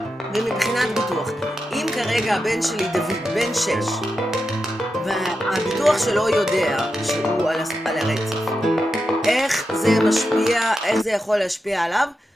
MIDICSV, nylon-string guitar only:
0, 0, Header, 1, 3, 480
1, 0, Start_track
1, 0, Key_signature, 0, "minor"
1, 0, Tempo, 306435
1, 72, Time_signature, 4, 2, 24, 8
1, 17273, End_track
2, 0, Start_track
2, 0, Title_t, "Nylon-string guitar"
2, 0, Program_c, 0, 24
2, 63, Note_on_c, 0, 76, 84
2, 76, Note_on_c, 0, 48, 73
2, 323, Note_on_c, 0, 67, 47
2, 787, Note_off_c, 0, 76, 0
2, 795, Note_on_c, 0, 55, 62
2, 801, Note_on_c, 0, 72, 93
2, 1026, Note_off_c, 0, 67, 0
2, 1032, Note_on_c, 0, 71, 81
2, 1034, Note_off_c, 0, 72, 0
2, 1254, Note_off_c, 0, 55, 0
2, 1271, Note_on_c, 0, 55, 64
2, 1272, Note_off_c, 0, 71, 0
2, 1278, Note_on_c, 0, 69, 84
2, 1499, Note_off_c, 0, 48, 0
2, 1505, Note_on_c, 0, 47, 63
2, 1507, Note_off_c, 0, 69, 0
2, 1513, Note_on_c, 0, 72, 98
2, 1733, Note_off_c, 0, 47, 0
2, 1740, Note_on_c, 0, 48, 66
2, 1748, Note_on_c, 0, 71, 81
2, 1753, Note_off_c, 0, 72, 0
2, 1964, Note_off_c, 0, 55, 0
2, 1982, Note_on_c, 0, 50, 79
2, 1984, Note_on_c, 0, 69, 78
2, 1988, Note_off_c, 0, 48, 0
2, 1988, Note_off_c, 0, 71, 0
2, 2221, Note_off_c, 0, 69, 0
2, 2227, Note_on_c, 0, 74, 105
2, 2470, Note_off_c, 0, 74, 0
2, 2705, Note_on_c, 0, 57, 66
2, 2962, Note_on_c, 0, 65, 49
2, 3191, Note_on_c, 0, 45, 63
2, 3200, Note_on_c, 0, 62, 50
2, 3422, Note_off_c, 0, 45, 0
2, 3429, Note_on_c, 0, 48, 63
2, 3659, Note_off_c, 0, 50, 0
2, 3671, Note_off_c, 0, 48, 0
2, 3678, Note_on_c, 0, 50, 62
2, 3881, Note_off_c, 0, 57, 0
2, 3888, Note_off_c, 0, 62, 0
2, 3889, Note_off_c, 0, 65, 0
2, 3916, Note_off_c, 0, 50, 0
2, 3927, Note_on_c, 0, 52, 77
2, 4391, Note_on_c, 0, 77, 90
2, 4613, Note_off_c, 0, 77, 0
2, 4619, Note_on_c, 0, 75, 108
2, 4649, Note_on_c, 0, 59, 58
2, 4865, Note_off_c, 0, 75, 0
2, 4871, Note_on_c, 0, 76, 105
2, 5087, Note_off_c, 0, 76, 0
2, 5093, Note_on_c, 0, 74, 92
2, 5117, Note_off_c, 0, 52, 0
2, 5124, Note_on_c, 0, 52, 60
2, 5344, Note_off_c, 0, 74, 0
2, 5352, Note_on_c, 0, 72, 91
2, 5571, Note_off_c, 0, 72, 0
2, 5577, Note_on_c, 0, 71, 86
2, 5814, Note_off_c, 0, 59, 0
2, 5815, Note_on_c, 0, 72, 97
2, 5826, Note_off_c, 0, 71, 0
2, 5841, Note_off_c, 0, 52, 0
2, 5848, Note_on_c, 0, 45, 77
2, 6061, Note_on_c, 0, 64, 54
2, 6065, Note_off_c, 0, 72, 0
2, 6283, Note_off_c, 0, 64, 0
2, 6289, Note_on_c, 0, 67, 82
2, 6542, Note_off_c, 0, 67, 0
2, 6548, Note_on_c, 0, 60, 61
2, 6550, Note_on_c, 0, 71, 94
2, 6791, Note_off_c, 0, 71, 0
2, 6792, Note_on_c, 0, 72, 101
2, 7017, Note_off_c, 0, 45, 0
2, 7034, Note_off_c, 0, 72, 0
2, 7035, Note_on_c, 0, 45, 63
2, 7039, Note_on_c, 0, 64, 55
2, 7259, Note_off_c, 0, 45, 0
2, 7275, Note_off_c, 0, 64, 0
2, 7275, Note_on_c, 0, 67, 87
2, 7277, Note_on_c, 0, 45, 64
2, 7499, Note_off_c, 0, 45, 0
2, 7506, Note_on_c, 0, 47, 63
2, 7511, Note_off_c, 0, 67, 0
2, 7518, Note_on_c, 0, 71, 93
2, 7725, Note_off_c, 0, 60, 0
2, 7736, Note_off_c, 0, 47, 0
2, 7742, Note_on_c, 0, 48, 75
2, 7746, Note_on_c, 0, 72, 103
2, 7755, Note_off_c, 0, 71, 0
2, 7755, Note_on_c, 0, 55, 51
2, 7765, Note_on_c, 0, 64, 53
2, 7777, Note_on_c, 0, 67, 50
2, 7984, Note_off_c, 0, 67, 0
2, 8003, Note_on_c, 0, 67, 52
2, 8235, Note_off_c, 0, 67, 0
2, 8254, Note_on_c, 0, 67, 48
2, 8457, Note_off_c, 0, 55, 0
2, 8457, Note_off_c, 0, 67, 0
2, 8464, Note_on_c, 0, 71, 106
2, 8469, Note_off_c, 0, 72, 0
2, 8476, Note_on_c, 0, 55, 64
2, 8710, Note_off_c, 0, 71, 0
2, 8719, Note_on_c, 0, 69, 91
2, 8858, Note_on_c, 0, 71, 119
2, 8878, Note_off_c, 0, 69, 0
2, 8935, Note_off_c, 0, 55, 0
2, 8943, Note_off_c, 0, 64, 0
2, 8954, Note_on_c, 0, 55, 66
2, 8961, Note_on_c, 0, 64, 52
2, 9011, Note_on_c, 0, 69, 86
2, 9028, Note_off_c, 0, 71, 0
2, 9176, Note_on_c, 0, 67, 89
2, 9185, Note_off_c, 0, 69, 0
2, 9187, Note_off_c, 0, 48, 0
2, 9193, Note_on_c, 0, 47, 66
2, 9396, Note_off_c, 0, 67, 0
2, 9402, Note_on_c, 0, 71, 93
2, 9436, Note_off_c, 0, 47, 0
2, 9445, Note_on_c, 0, 48, 68
2, 9636, Note_off_c, 0, 71, 0
2, 9642, Note_on_c, 0, 72, 95
2, 9648, Note_off_c, 0, 55, 0
2, 9651, Note_off_c, 0, 64, 0
2, 9677, Note_on_c, 0, 50, 84
2, 9682, Note_off_c, 0, 48, 0
2, 9901, Note_off_c, 0, 72, 0
2, 9901, Note_on_c, 0, 74, 122
2, 10138, Note_on_c, 0, 72, 88
2, 10150, Note_off_c, 0, 74, 0
2, 10295, Note_off_c, 0, 72, 0
2, 10301, Note_on_c, 0, 71, 101
2, 10404, Note_on_c, 0, 62, 69
2, 10413, Note_on_c, 0, 65, 52
2, 10454, Note_on_c, 0, 76, 96
2, 10470, Note_off_c, 0, 71, 0
2, 10615, Note_off_c, 0, 76, 0
2, 10622, Note_on_c, 0, 77, 107
2, 10845, Note_off_c, 0, 77, 0
2, 10851, Note_on_c, 0, 69, 85
2, 10884, Note_on_c, 0, 45, 73
2, 11090, Note_off_c, 0, 69, 0
2, 11096, Note_on_c, 0, 74, 100
2, 11348, Note_off_c, 0, 74, 0
2, 11356, Note_on_c, 0, 77, 109
2, 11574, Note_off_c, 0, 62, 0
2, 11576, Note_off_c, 0, 77, 0
2, 11578, Note_off_c, 0, 65, 0
2, 11582, Note_on_c, 0, 76, 110
2, 11599, Note_off_c, 0, 50, 0
2, 11602, Note_off_c, 0, 45, 0
2, 11612, Note_on_c, 0, 52, 81
2, 11831, Note_off_c, 0, 76, 0
2, 12098, Note_on_c, 0, 76, 50
2, 12318, Note_on_c, 0, 59, 69
2, 12326, Note_on_c, 0, 64, 52
2, 12530, Note_off_c, 0, 59, 0
2, 12534, Note_off_c, 0, 64, 0
2, 12538, Note_off_c, 0, 52, 0
2, 12541, Note_off_c, 0, 76, 0
2, 12557, Note_on_c, 0, 45, 81
2, 12571, Note_on_c, 0, 76, 71
2, 12813, Note_on_c, 0, 69, 66
2, 13033, Note_off_c, 0, 76, 0
2, 13052, Note_on_c, 0, 76, 65
2, 13270, Note_on_c, 0, 60, 70
2, 13282, Note_on_c, 0, 67, 65
2, 13486, Note_off_c, 0, 60, 0
2, 13492, Note_off_c, 0, 67, 0
2, 13497, Note_off_c, 0, 76, 0
2, 13498, Note_off_c, 0, 69, 0
2, 13506, Note_on_c, 0, 52, 90
2, 13512, Note_on_c, 0, 59, 83
2, 13519, Note_off_c, 0, 45, 0
2, 13519, Note_on_c, 0, 64, 96
2, 13526, Note_on_c, 0, 68, 96
2, 13531, Note_on_c, 0, 71, 88
2, 13729, Note_off_c, 0, 71, 0
2, 13743, Note_off_c, 0, 52, 0
2, 13747, Note_off_c, 0, 59, 0
2, 13748, Note_off_c, 0, 68, 0
2, 13748, Note_on_c, 0, 71, 63
2, 13750, Note_off_c, 0, 64, 0
2, 13766, Note_on_c, 0, 68, 61
2, 13779, Note_on_c, 0, 64, 58
2, 13984, Note_off_c, 0, 71, 0
2, 13986, Note_off_c, 0, 64, 0
2, 13992, Note_on_c, 0, 59, 63
2, 13993, Note_off_c, 0, 68, 0
2, 14005, Note_on_c, 0, 64, 61
2, 14012, Note_on_c, 0, 68, 69
2, 14019, Note_on_c, 0, 71, 66
2, 14213, Note_off_c, 0, 71, 0
2, 14226, Note_off_c, 0, 59, 0
2, 14228, Note_off_c, 0, 68, 0
2, 14232, Note_off_c, 0, 64, 0
2, 14232, Note_on_c, 0, 71, 61
2, 14247, Note_on_c, 0, 68, 55
2, 14260, Note_on_c, 0, 64, 48
2, 14450, Note_off_c, 0, 68, 0
2, 14451, Note_off_c, 0, 64, 0
2, 14459, Note_off_c, 0, 71, 0
2, 15179, Note_on_c, 0, 71, 69
2, 15199, Note_on_c, 0, 68, 63
2, 15209, Note_on_c, 0, 64, 54
2, 15417, Note_on_c, 0, 45, 82
2, 15419, Note_off_c, 0, 71, 0
2, 15422, Note_on_c, 0, 52, 87
2, 15425, Note_off_c, 0, 64, 0
2, 15429, Note_off_c, 0, 68, 0
2, 15431, Note_on_c, 0, 57, 91
2, 15436, Note_on_c, 0, 60, 91
2, 15443, Note_on_c, 0, 64, 96
2, 15453, Note_on_c, 0, 69, 108
2, 15639, Note_off_c, 0, 69, 0
2, 15656, Note_off_c, 0, 64, 0
2, 15658, Note_off_c, 0, 45, 0
2, 15658, Note_on_c, 0, 69, 65
2, 15660, Note_off_c, 0, 52, 0
2, 15664, Note_off_c, 0, 57, 0
2, 15667, Note_off_c, 0, 60, 0
2, 15675, Note_on_c, 0, 64, 64
2, 15685, Note_on_c, 0, 60, 61
2, 15690, Note_on_c, 0, 57, 55
2, 15884, Note_off_c, 0, 57, 0
2, 15893, Note_off_c, 0, 60, 0
2, 15898, Note_off_c, 0, 69, 0
2, 15903, Note_on_c, 0, 57, 61
2, 15906, Note_off_c, 0, 64, 0
2, 15912, Note_on_c, 0, 60, 67
2, 15927, Note_on_c, 0, 64, 65
2, 15938, Note_on_c, 0, 69, 73
2, 16131, Note_off_c, 0, 69, 0
2, 16140, Note_off_c, 0, 57, 0
2, 16142, Note_off_c, 0, 64, 0
2, 16145, Note_off_c, 0, 60, 0
2, 16150, Note_on_c, 0, 69, 64
2, 16161, Note_on_c, 0, 64, 64
2, 16172, Note_on_c, 0, 60, 62
2, 16182, Note_on_c, 0, 57, 54
2, 16362, Note_off_c, 0, 57, 0
2, 16368, Note_off_c, 0, 60, 0
2, 16373, Note_off_c, 0, 64, 0
2, 16378, Note_off_c, 0, 69, 0
2, 17095, Note_on_c, 0, 69, 70
2, 17106, Note_on_c, 0, 64, 64
2, 17118, Note_on_c, 0, 60, 58
2, 17131, Note_on_c, 0, 57, 57
2, 17273, Note_off_c, 0, 57, 0
2, 17273, Note_off_c, 0, 60, 0
2, 17273, Note_off_c, 0, 64, 0
2, 17273, Note_off_c, 0, 69, 0
2, 17273, End_track
3, 0, Start_track
3, 0, Title_t, "Muted nylon-string guitar strokes"
3, 14454, Note_on_c, 9, 29, 77
3, 14611, Note_off_c, 9, 29, 0
3, 16379, Note_on_c, 9, 29, 72
3, 16536, Note_off_c, 9, 29, 0
3, 17273, End_track
0, 0, End_of_file